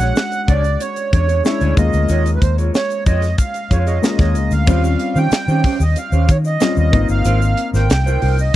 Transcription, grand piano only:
0, 0, Header, 1, 2, 480
1, 0, Start_track
1, 0, Tempo, 645161
1, 1557, Time_signature, 4, 2, 24, 8
1, 6365, End_track
2, 0, Start_track
2, 0, Title_t, "Grand piano"
2, 0, Program_c, 0, 0
2, 0, Control_c, 0, 64, 127
2, 0, Note_on_c, 0, 56, 74
2, 0, Note_on_c, 0, 61, 64
2, 0, Note_on_c, 0, 62, 64
2, 0, Note_on_c, 0, 66, 79
2, 238, Note_off_c, 0, 56, 0
2, 239, Note_off_c, 0, 61, 0
2, 242, Note_off_c, 0, 62, 0
2, 243, Note_off_c, 0, 66, 0
2, 1075, Note_on_c, 0, 56, 62
2, 1077, Note_on_c, 0, 61, 61
2, 1080, Note_on_c, 0, 62, 58
2, 1084, Note_on_c, 0, 64, 75
2, 1304, Note_off_c, 0, 56, 0
2, 1309, Note_off_c, 0, 61, 0
2, 1315, Note_on_c, 0, 56, 67
2, 1317, Note_on_c, 0, 58, 65
2, 1319, Note_off_c, 0, 62, 0
2, 1320, Note_on_c, 0, 61, 57
2, 1321, Note_off_c, 0, 64, 0
2, 1323, Note_on_c, 0, 65, 82
2, 1326, Control_c, 0, 64, 0
2, 1467, Control_c, 0, 64, 127
2, 2084, Note_off_c, 0, 56, 0
2, 2086, Note_off_c, 0, 58, 0
2, 2087, Note_off_c, 0, 61, 0
2, 2088, Note_off_c, 0, 65, 0
2, 2991, Note_on_c, 0, 56, 64
2, 2995, Note_on_c, 0, 58, 60
2, 2997, Note_on_c, 0, 61, 56
2, 3000, Note_on_c, 0, 65, 72
2, 3296, Note_off_c, 0, 56, 0
2, 3298, Note_off_c, 0, 58, 0
2, 3299, Note_off_c, 0, 61, 0
2, 3301, Note_off_c, 0, 65, 0
2, 3472, Note_on_c, 0, 55, 74
2, 3474, Note_on_c, 0, 60, 65
2, 3478, Note_on_c, 0, 61, 61
2, 3480, Note_on_c, 0, 65, 81
2, 3487, Control_c, 0, 64, 0
2, 3609, Control_c, 0, 64, 127
2, 4079, Note_off_c, 0, 55, 0
2, 4080, Note_off_c, 0, 60, 0
2, 4082, Note_off_c, 0, 61, 0
2, 4083, Note_off_c, 0, 65, 0
2, 4912, Note_on_c, 0, 55, 70
2, 4914, Note_on_c, 0, 60, 60
2, 4917, Note_on_c, 0, 61, 67
2, 4920, Note_on_c, 0, 65, 79
2, 5142, Note_off_c, 0, 60, 0
2, 5150, Note_off_c, 0, 65, 0
2, 5150, Note_on_c, 0, 58, 78
2, 5153, Note_on_c, 0, 60, 66
2, 5155, Note_off_c, 0, 55, 0
2, 5157, Note_on_c, 0, 63, 72
2, 5158, Note_off_c, 0, 61, 0
2, 5161, Note_on_c, 0, 65, 78
2, 5168, Control_c, 0, 64, 0
2, 5289, Control_c, 0, 64, 127
2, 5922, Note_off_c, 0, 58, 0
2, 5923, Note_off_c, 0, 60, 0
2, 5925, Note_off_c, 0, 63, 0
2, 5927, Note_off_c, 0, 65, 0
2, 6365, End_track
0, 0, End_of_file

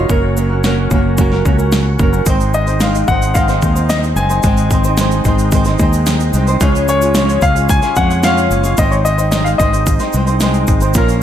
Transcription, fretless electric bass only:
0, 0, Header, 1, 2, 480
1, 0, Start_track
1, 0, Tempo, 542495
1, 85, Time_signature, 4, 2, 24, 8
1, 9927, End_track
2, 0, Start_track
2, 0, Title_t, "Fretless electric bass"
2, 0, Program_c, 0, 35
2, 85, Note_on_c, 0, 30, 95
2, 770, Note_off_c, 0, 30, 0
2, 807, Note_on_c, 0, 30, 99
2, 1251, Note_off_c, 0, 30, 0
2, 1288, Note_on_c, 0, 37, 85
2, 1732, Note_off_c, 0, 37, 0
2, 1766, Note_on_c, 0, 30, 96
2, 1987, Note_off_c, 0, 30, 0
2, 2000, Note_on_c, 0, 32, 87
2, 2689, Note_off_c, 0, 32, 0
2, 2727, Note_on_c, 0, 32, 91
2, 3172, Note_off_c, 0, 32, 0
2, 3205, Note_on_c, 0, 39, 91
2, 3651, Note_off_c, 0, 39, 0
2, 3680, Note_on_c, 0, 30, 100
2, 3904, Note_off_c, 0, 30, 0
2, 3927, Note_on_c, 0, 32, 109
2, 4612, Note_off_c, 0, 32, 0
2, 4646, Note_on_c, 0, 32, 110
2, 5092, Note_off_c, 0, 32, 0
2, 5127, Note_on_c, 0, 39, 91
2, 5572, Note_off_c, 0, 39, 0
2, 5606, Note_on_c, 0, 36, 95
2, 5828, Note_off_c, 0, 36, 0
2, 5848, Note_on_c, 0, 37, 99
2, 6532, Note_off_c, 0, 37, 0
2, 6565, Note_on_c, 0, 37, 100
2, 6897, Note_off_c, 0, 37, 0
2, 7050, Note_on_c, 0, 41, 92
2, 7493, Note_off_c, 0, 41, 0
2, 7525, Note_on_c, 0, 30, 102
2, 7747, Note_off_c, 0, 30, 0
2, 7768, Note_on_c, 0, 32, 110
2, 8452, Note_off_c, 0, 32, 0
2, 8489, Note_on_c, 0, 32, 99
2, 8819, Note_off_c, 0, 32, 0
2, 8974, Note_on_c, 0, 36, 86
2, 9416, Note_off_c, 0, 36, 0
2, 9451, Note_on_c, 0, 32, 104
2, 9670, Note_off_c, 0, 32, 0
2, 9689, Note_on_c, 0, 34, 112
2, 9927, Note_off_c, 0, 34, 0
2, 9927, End_track
0, 0, End_of_file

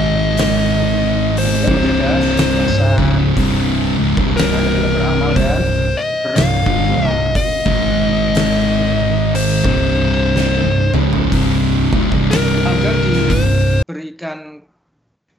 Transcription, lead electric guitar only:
0, 0, Header, 1, 2, 480
1, 0, Start_track
1, 0, Key_signature, -3, "minor"
1, 0, Tempo, 993377
1, 1630, Time_signature, 4, 2, 24, 8
1, 6681, End_track
2, 0, Start_track
2, 0, Title_t, "Lead electric guitar"
2, 0, Program_c, 0, 29
2, 0, Note_on_c, 0, 75, 101
2, 668, Note_on_c, 0, 72, 84
2, 695, Note_off_c, 0, 75, 0
2, 1425, Note_off_c, 0, 72, 0
2, 2111, Note_on_c, 0, 70, 78
2, 2589, Note_off_c, 0, 70, 0
2, 2591, Note_on_c, 0, 72, 98
2, 2886, Note_on_c, 0, 75, 90
2, 2895, Note_off_c, 0, 72, 0
2, 3073, Note_off_c, 0, 75, 0
2, 3075, Note_on_c, 0, 77, 102
2, 3423, Note_off_c, 0, 77, 0
2, 3423, Note_on_c, 0, 75, 102
2, 3555, Note_off_c, 0, 75, 0
2, 3557, Note_on_c, 0, 75, 100
2, 4520, Note_on_c, 0, 72, 83
2, 4544, Note_off_c, 0, 75, 0
2, 5270, Note_off_c, 0, 72, 0
2, 5948, Note_on_c, 0, 70, 90
2, 6427, Note_off_c, 0, 70, 0
2, 6429, Note_on_c, 0, 72, 94
2, 6681, Note_off_c, 0, 72, 0
2, 6681, End_track
0, 0, End_of_file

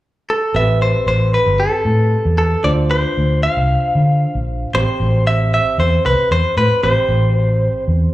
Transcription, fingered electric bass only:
0, 0, Header, 1, 2, 480
1, 0, Start_track
1, 0, Key_signature, 0, "minor"
1, 0, Tempo, 523560
1, 495, Time_signature, 4, 2, 24, 8
1, 7455, End_track
2, 0, Start_track
2, 0, Title_t, "Fingered electric bass"
2, 0, Program_c, 0, 33
2, 499, Note_on_c, 0, 33, 80
2, 861, Note_off_c, 0, 33, 0
2, 974, Note_on_c, 0, 33, 70
2, 1252, Note_off_c, 0, 33, 0
2, 1340, Note_on_c, 0, 31, 65
2, 1522, Note_off_c, 0, 31, 0
2, 1696, Note_on_c, 0, 45, 72
2, 1973, Note_off_c, 0, 45, 0
2, 2065, Note_on_c, 0, 40, 69
2, 2332, Note_off_c, 0, 40, 0
2, 2420, Note_on_c, 0, 38, 88
2, 2782, Note_off_c, 0, 38, 0
2, 2910, Note_on_c, 0, 38, 76
2, 3182, Note_off_c, 0, 38, 0
2, 3272, Note_on_c, 0, 36, 69
2, 3450, Note_off_c, 0, 36, 0
2, 3622, Note_on_c, 0, 50, 74
2, 3897, Note_off_c, 0, 50, 0
2, 3987, Note_on_c, 0, 34, 73
2, 4254, Note_off_c, 0, 34, 0
2, 4346, Note_on_c, 0, 33, 89
2, 4438, Note_off_c, 0, 33, 0
2, 4583, Note_on_c, 0, 33, 82
2, 5125, Note_off_c, 0, 33, 0
2, 5301, Note_on_c, 0, 40, 84
2, 5481, Note_off_c, 0, 40, 0
2, 5553, Note_on_c, 0, 36, 77
2, 5642, Note_off_c, 0, 36, 0
2, 5785, Note_on_c, 0, 40, 80
2, 5877, Note_off_c, 0, 40, 0
2, 6022, Note_on_c, 0, 45, 89
2, 6115, Note_off_c, 0, 45, 0
2, 6266, Note_on_c, 0, 33, 85
2, 6357, Note_off_c, 0, 33, 0
2, 6496, Note_on_c, 0, 33, 79
2, 7040, Note_off_c, 0, 33, 0
2, 7222, Note_on_c, 0, 40, 84
2, 7401, Note_off_c, 0, 40, 0
2, 7455, End_track
0, 0, End_of_file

